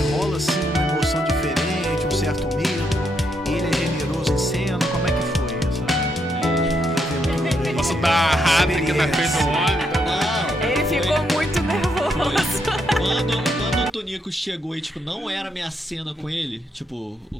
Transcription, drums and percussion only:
0.08 closed hi-hat soft
0.22 closed hi-hat medium
0.35 closed hi-hat soft
0.49 snare loud
0.49 closed hi-hat medium
0.62 closed hi-hat soft
0.75 kick medium
0.75 closed hi-hat medium
0.89 closed hi-hat soft
1.03 kick medium
1.03 closed hi-hat medium
1.16 closed hi-hat soft
1.30 kick medium
1.30 closed hi-hat medium
1.43 closed hi-hat soft
1.56 snare loud
1.56 closed hi-hat medium
1.70 closed hi-hat medium
1.84 closed hi-hat medium
1.98 closed hi-hat soft
2.11 closed hi-hat medium
2.24 closed hi-hat soft
2.38 closed hi-hat medium
2.51 closed hi-hat soft
2.65 snare loud
2.65 closed hi-hat medium
2.78 closed hi-hat soft
2.92 kick medium
2.92 closed hi-hat medium
3.05 closed hi-hat soft
3.19 kick medium
3.19 closed hi-hat medium
3.32 closed hi-hat soft
3.46 closed hi-hat medium
3.59 closed hi-hat soft
3.73 snare loud
3.73 closed hi-hat medium
3.86 closed hi-hat medium
4.00 closed hi-hat medium
4.14 closed hi-hat soft
4.27 kick loud
4.27 closed hi-hat medium
4.41 closed hi-hat soft
4.54 closed hi-hat medium
4.67 closed hi-hat medium
4.81 snare loud
4.81 closed hi-hat medium
4.94 closed hi-hat soft
5.08 kick medium
5.08 closed hi-hat medium
5.21 closed hi-hat soft
5.35 kick medium
5.35 closed hi-hat medium
5.49 closed hi-hat soft
5.62 kick medium
5.62 closed hi-hat medium
5.75 closed hi-hat soft
5.89 snare loud
5.89 closed hi-hat medium
6.03 closed hi-hat medium
6.16 closed hi-hat medium
6.30 closed hi-hat soft
6.43 closed hi-hat medium
6.57 closed hi-hat soft
6.70 closed hi-hat medium
6.84 closed hi-hat soft
6.97 snare loud
6.97 closed hi-hat medium
7.11 closed hi-hat soft
7.24 kick medium
7.24 closed hi-hat medium
7.38 closed hi-hat soft
7.51 kick medium
7.51 closed hi-hat medium
7.51 high tom medium
7.65 closed hi-hat soft
7.65 high tom soft
7.78 closed hi-hat medium
7.92 closed hi-hat soft
7.92 mid tom medium
8.05 closed hi-hat medium
8.05 mid tom medium
8.19 closed hi-hat medium
8.33 closed hi-hat medium
8.33 floor tom medium
8.46 closed hi-hat soft
8.46 floor tom medium
8.60 kick medium
8.60 closed hi-hat medium
8.74 closed hi-hat soft
8.87 closed hi-hat medium
9.00 closed hi-hat soft
9.14 snare loud
9.14 closed hi-hat medium
9.27 closed hi-hat soft
9.40 kick medium
9.40 closed hi-hat medium
9.54 closed hi-hat soft
9.67 kick medium
9.67 closed hi-hat medium
9.81 closed hi-hat soft
9.94 kick medium
9.94 closed hi-hat medium
10.08 closed hi-hat soft
10.21 snare loud
10.21 closed hi-hat medium
10.35 closed hi-hat medium
10.49 closed hi-hat medium
10.63 closed hi-hat soft
10.76 closed hi-hat medium
10.90 closed hi-hat soft
11.03 closed hi-hat medium
11.16 closed hi-hat soft
11.30 snare loud
11.30 closed hi-hat medium
11.43 closed hi-hat soft
11.56 kick medium
11.56 closed hi-hat medium
11.70 closed hi-hat soft
11.84 kick loud
11.84 closed hi-hat medium
11.97 closed hi-hat soft
12.11 closed hi-hat medium
12.24 closed hi-hat soft
12.38 snare loud
12.38 closed hi-hat medium
12.51 closed hi-hat medium
12.65 closed hi-hat medium
12.79 closed hi-hat soft
12.92 kick loud
12.92 closed hi-hat medium
13.06 closed hi-hat soft
13.19 closed hi-hat medium
13.32 closed hi-hat medium
13.46 snare loud
13.46 closed hi-hat medium
13.59 closed hi-hat soft
13.73 kick medium
13.73 closed hi-hat medium
13.86 closed hi-hat soft

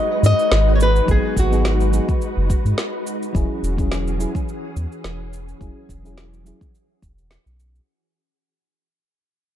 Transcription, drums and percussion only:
0.24 cabasa medium
0.39 cabasa soft
0.52 snare loud
0.52 cabasa soft
0.80 cabasa medium
0.96 cabasa soft
1.08 kick loud
1.08 cabasa soft
1.37 kick medium
1.37 cabasa medium
1.53 cabasa soft
1.65 snare loud
1.65 cabasa soft
1.80 cabasa soft
1.93 cabasa medium
2.09 kick loud
2.09 cabasa soft
2.22 cabasa soft
2.50 kick loud
2.50 cabasa medium
2.66 cabasa soft
2.78 snare medium
2.78 cabasa soft
3.07 cabasa medium
3.23 cabasa soft
3.35 kick loud
3.35 cabasa soft
3.64 cabasa medium
3.78 kick loud
3.78 cabasa soft
3.92 snare medium
3.92 cabasa soft
4.07 cabasa soft
4.20 cabasa medium
4.35 kick loud
4.35 cabasa soft
4.49 cabasa soft
4.77 cabasa medium
4.92 cabasa soft
5.04 snare medium
5.04 cabasa soft
5.33 cabasa medium
5.49 cabasa soft
5.61 kick loud
5.61 cabasa soft
5.89 kick medium
5.89 cabasa medium
6.05 cabasa soft
6.18 snare medium
6.18 cabasa soft
6.34 cabasa soft
6.46 cabasa medium
6.61 kick medium
6.61 cabasa soft
6.75 cabasa soft
7.02 kick medium
7.02 cabasa medium
7.18 cabasa soft
7.31 snare medium
7.31 cabasa soft
7.47 cabasa soft
7.60 cabasa medium
7.75 cabasa soft

